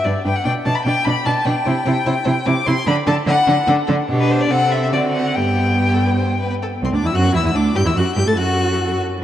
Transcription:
0.05 0.13 G2 medium
0.05 0.13 D4 medium
0.05 0.14 B4 medium
0.05 0.24 D5 medium
0.24 0.33 G2 medium
0.24 0.33 D4 medium
0.24 0.34 B4 medium
0.24 0.37 G5 loud
0.36 0.44 F#5 loud
0.44 0.54 B2 medium
0.44 0.52 D4 medium
0.44 0.53 D5 medium
0.44 0.53 G5 loud
0.65 0.74 B2 medium
0.65 0.73 D4 medium
0.65 0.73 D5 medium
0.65 0.77 A5 loud
0.75 0.84 B5 loud
0.85 0.93 B2 medium
0.85 0.94 D4 medium
0.85 0.94 D5 medium
0.85 1.06 G5 loud
1.05 1.14 B2 medium
1.05 1.14 D4 medium
1.05 1.14 D5 medium
1.05 1.27 B5 loud
1.25 1.34 B2 medium
1.25 1.34 D4 medium
1.25 1.33 D5 medium
1.25 1.47 A5 loud
1.45 1.53 B2 medium
1.45 1.55 D4 medium
1.45 1.53 D5 medium
1.45 2.48 G5 loud
1.65 1.74 C3 medium
1.65 1.74 E4 medium
1.65 1.73 C5 medium
1.85 1.93 C3 loud
1.85 1.95 E4 medium
1.85 1.93 C5 medium
2.06 2.14 C3 medium
2.06 2.14 E4 medium
2.06 2.14 C5 medium
2.24 2.34 C3 medium
2.24 2.35 E4 medium
2.24 2.32 C5 medium
2.45 2.54 C3 medium
2.45 2.55 E4 medium
2.45 2.53 C5 medium
2.45 2.68 D6 loud
2.64 2.75 C3 medium
2.64 2.75 E4 medium
2.64 2.72 C5 medium
2.64 2.87 C6 loud
2.86 2.95 D3 loud
2.86 2.95 D4 medium
2.86 2.94 A4 medium
2.86 2.95 B5 loud
3.06 3.15 D3 medium
3.06 3.14 D4 medium
3.06 3.15 A4 medium
3.06 3.15 A5 loud
3.26 3.35 D3 medium
3.26 3.35 D4 medium
3.26 3.34 A4 medium
3.26 3.68 F#5 loud
3.47 3.55 D3 medium
3.47 3.56 D4 medium
3.47 3.55 A4 medium
3.67 3.75 D3 medium
3.67 3.76 D4 medium
3.67 3.75 A4 medium
3.87 3.97 D3 loud
3.87 3.97 D4 medium
3.87 3.95 A4 medium
4.09 4.48 B2 medium
4.09 4.53 D4 medium
4.09 4.51 G4 medium
4.20 4.32 B4 loud
4.31 4.42 C5 loud
4.41 4.52 D5 loud
4.49 4.94 C3 medium
4.49 4.93 C4 medium
4.49 4.94 A4 loud
4.49 4.73 F#5 loud
4.71 4.82 E5 medium
4.83 4.87 E5 loud
4.92 5.38 D3 medium
4.92 5.39 C4 medium
4.92 5.36 F#4 medium
4.92 5.01 D5 loud
5.13 5.37 F#5 loud
5.36 6.50 G2 medium
5.36 6.51 B3 medium
5.36 5.77 G4 medium
5.36 6.49 G5 loud
5.81 5.95 G4 medium
5.94 6.04 A4 medium
6.05 6.10 B4 medium
6.16 6.38 C5 medium
6.39 6.49 B4 medium
6.49 6.54 B4 medium
6.62 6.67 A4 medium
6.82 6.87 C2 medium
6.82 6.94 C4 medium
6.82 6.96 C4 medium
6.82 6.88 C6 medium
6.93 6.97 D2 medium
6.93 7.06 D4 medium
6.93 7.07 D4 medium
6.93 7.08 D6 medium
7.03 7.08 E2 medium
7.03 7.15 E4 medium
7.03 7.14 E4 medium
7.03 7.16 E6 medium
7.13 7.34 F#2 medium
7.13 7.36 F#4 loud
7.13 7.34 F#4 loud
7.13 7.35 F#6 loud
7.34 7.39 E2 medium
7.34 7.44 E4 loud
7.34 7.45 E4 medium
7.34 7.46 E6 loud
7.44 7.49 E2 medium
7.44 7.49 E4 medium
7.44 7.57 E6 medium
7.54 7.75 D2 medium
7.54 7.62 D4 medium
7.54 7.75 D4 medium
7.54 7.78 D6 medium
7.75 7.85 G2 medium
7.75 7.79 G4 loud
7.75 7.80 G4 loud
7.75 7.88 G6 loud
7.85 7.90 E2 medium
7.85 7.90 E4 medium
7.85 7.94 E4 medium
7.85 7.98 E6 medium
7.95 8.04 F#2 medium
7.95 8.18 F#4 medium
7.95 8.06 F#4 medium
7.95 8.15 F#6 loud
8.15 8.21 G2 medium
8.15 8.26 G4 loud
8.15 8.22 G4 medium
8.15 8.29 G6 loud
8.26 8.36 A2 medium
8.26 8.31 A4 medium
8.26 8.31 A4 loud
8.26 8.39 A6 medium
8.37 8.98 F#2 medium
8.37 8.98 F#4 medium
8.37 8.98 F#4 loud
8.37 8.99 F#6 loud
9.20 9.24 G2 medium
9.20 9.24 D4 medium
9.20 9.24 B4 medium

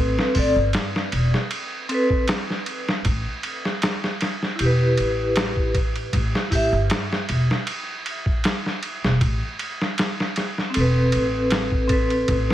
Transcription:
0.00 0.16 A1 medium
0.00 0.31 C4 medium
0.00 0.32 A4 medium
0.00 0.33 B4 medium
0.19 snare medium
0.34 0.54 A1 medium
0.34 0.56 C4 medium
0.34 0.57 A4 medium
0.34 kick medium
0.34 open hi-hat medium
0.39 0.58 D5 medium
0.56 0.72 G1 loud
0.73 snare loud
0.73 ride medium
0.96 snare medium
1.12 1.31 E1 medium
1.12 ride medium
1.34 snare soft
1.51 ride medium
1.89 2.21 C4 medium
1.89 2.22 A4 medium
1.89 ride medium
1.94 2.23 B4 loud
2.10 kick medium
2.28 snare loud
2.28 ride medium
2.50 snare soft
2.66 ride medium
2.89 snare medium
3.05 3.23 A1 loud
3.05 kick medium
3.05 ride medium
3.43 ride medium
3.65 snare soft
3.82 snare loud
3.82 ride medium
4.04 snare soft
4.21 snare soft
4.21 ride medium
4.43 snare soft
4.56 5.68 E4 medium
4.56 ride medium
4.60 4.94 E1 medium
4.60 5.71 G4 medium
4.66 5.74 B4 medium
4.97 6.10 A1 medium
4.97 ride medium
5.36 snare loud
5.36 ride medium
5.57 kick medium
5.74 kick medium
5.74 ride medium
5.96 ride soft
6.13 6.31 A1 medium
6.13 kick loud
6.13 ride medium
6.35 snare medium
6.50 6.70 A1 medium
6.50 6.71 E4 medium
6.50 6.73 G4 medium
6.50 kick medium
6.50 open hi-hat medium
6.55 6.74 E5 medium
6.72 6.88 G1 medium
6.90 snare loud
6.90 ride medium
7.12 snare medium
7.29 7.47 E1 medium
7.29 ride medium
7.51 snare soft
7.67 ride medium
8.06 ride medium
8.26 kick medium
8.44 snare loud
8.44 ride medium
8.66 snare soft
8.83 ride medium
9.04 9.19 E1 medium
9.04 snare medium
9.21 9.39 A1 medium
9.21 kick loud
9.21 ride medium
9.59 ride medium
9.82 snare soft
9.98 snare loud
9.98 ride medium
10.20 snare soft
10.36 snare soft
10.36 ride medium
10.58 snare soft
10.70 11.83 C4 medium
10.74 11.10 E1 medium
10.74 11.86 A4 medium
10.74 ride medium
10.80 11.89 B4 medium
11.12 12.26 A1 medium
11.12 ride medium
11.51 snare loud
11.51 ride medium
11.72 kick medium
11.88 12.53 C4 medium
11.88 12.53 A4 medium
11.88 kick medium
11.88 ride medium
11.93 12.53 B4 medium
12.10 ride soft
12.28 12.47 A1 loud
12.28 kick loud
12.28 ride medium

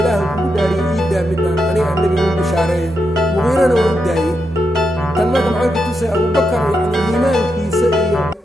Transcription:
0.00 8.33 E2 medium
0.00 0.24 G4 medium
0.00 0.24 E5 medium
0.00 0.13 A5 medium
0.18 0.33 D3 medium
0.38 0.64 F#4 medium
0.38 0.64 F#5 soft
0.58 0.73 G3 medium
0.58 0.84 A4 medium
0.58 0.73 F#5 medium
0.78 0.93 B3 soft
0.78 1.04 D5 medium
0.98 1.24 B4 medium
0.98 1.13 A5 medium
1.38 1.64 F#4 medium
1.38 1.64 A4 medium
1.57 1.83 G4 medium
1.57 1.83 E5 medium
1.57 1.72 A5 medium
1.78 1.93 D3 medium
1.97 2.23 F#4 medium
1.97 2.23 F#5 medium
2.17 2.32 G3 medium
2.17 2.43 A4 medium
2.17 2.32 F#5 medium
2.37 2.52 B3 medium
2.37 2.63 D5 medium
2.57 2.83 B4 medium
2.57 2.72 A5 medium
2.96 3.22 F#4 medium
2.96 3.23 A4 medium
3.16 3.42 G4 medium
3.16 3.42 E5 medium
3.16 3.31 A5 medium
3.37 3.51 D3 medium
3.56 3.82 F#4 medium
3.56 3.82 F#5 medium
3.76 3.91 G3 medium
3.76 4.02 A4 medium
3.76 3.91 F#5 medium
3.96 4.11 B3 medium
3.96 4.22 D5 medium
4.15 4.41 B4 medium
4.15 4.31 A5 medium
4.56 4.82 F#4 medium
4.56 4.81 A4 medium
4.75 5.01 G4 medium
4.75 5.01 E5 medium
4.75 4.90 A5 medium
4.96 5.10 D3 medium
5.15 5.41 F#4 medium
5.15 5.41 F#5 medium
5.35 5.50 G3 medium
5.35 5.61 A4 medium
5.35 5.50 F#5 medium
5.55 5.70 B3 medium
5.55 5.81 D5 medium
5.75 6.01 B4 medium
5.75 5.90 A5 medium
6.15 6.40 F#4 medium
6.15 6.40 A4 medium
6.34 6.60 G4 medium
6.34 6.60 E5 medium
6.34 6.49 A5 medium
6.54 6.69 D3 medium
6.74 7.00 F#4 medium
6.74 7.00 F#5 medium
6.94 7.09 G3 medium
6.94 7.20 A4 medium
6.94 7.09 F#5 medium
7.13 7.28 B3 medium
7.13 7.40 D5 medium
7.33 7.60 B4 medium
7.33 7.48 A5 medium
7.73 7.99 F#4 medium
7.73 7.99 A4 medium
7.92 8.19 G4 medium
7.92 8.19 E5 medium
7.92 8.08 A5 medium
8.13 8.28 D3 medium

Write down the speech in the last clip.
ilaahan kugu dhaariyey ii daa midaan aniga aan nebiga u bishaareeyo muqiirana waa u daayey. Tan marka maxay ku tusay abubakar yacni iimaankiisa iyo